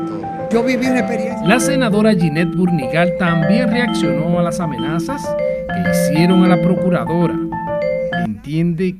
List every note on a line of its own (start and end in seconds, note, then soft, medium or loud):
0.00 0.14 E4 soft
0.23 0.43 G5 medium
0.39 0.59 C5 medium
0.55 0.74 C5 medium
0.85 1.05 G3 medium
0.85 1.04 E5 medium
1.00 1.19 C5 medium
1.00 1.20 C5 medium
1.29 1.50 A3 soft
1.29 1.50 E5 medium
1.46 1.65 E4 medium
1.61 1.80 E3 medium
1.61 1.80 C5 medium
1.91 2.11 A4 medium
2.21 2.41 G5 medium
2.37 2.56 E4 soft
2.66 2.86 G5 medium
2.82 3.01 C5 medium
2.97 3.17 C5 medium
3.27 3.47 G3 medium
3.27 3.47 E5 medium
3.41 3.62 F3 medium
3.41 3.62 C5 medium
3.41 3.62 D5 medium
3.71 3.92 A3 medium
3.71 3.92 F5 medium
3.88 4.07 E4 medium
4.03 4.23 E3 medium
4.03 4.23 C5 medium
4.33 4.53 C5 medium
4.62 4.83 A5 medium
4.78 4.98 E4 medium
5.09 5.29 A5 medium
5.24 5.44 D5 medium
5.39 5.59 C5 medium
5.69 5.84 F3 medium
5.69 5.89 F5 medium
5.85 6.05 F3 medium
5.85 6.04 C5 medium
5.85 6.04 D5 medium
6.16 6.35 A3 medium
6.16 6.35 F5 medium
6.30 6.50 E4 medium
6.45 6.65 E3 medium
6.45 6.65 C5 medium
6.77 6.96 C5 medium
7.06 7.26 A5 medium
7.21 7.41 E4 medium
7.52 7.71 A5 medium
7.67 7.86 D5 medium
7.82 8.01 C5 medium
8.12 8.26 F3 medium
8.12 8.26 F5 medium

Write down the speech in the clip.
todo. Yo viví una experiencia. La senadora Ginette Burnigal también reaccionó a las amenazas que hicieron a la procuradora entiende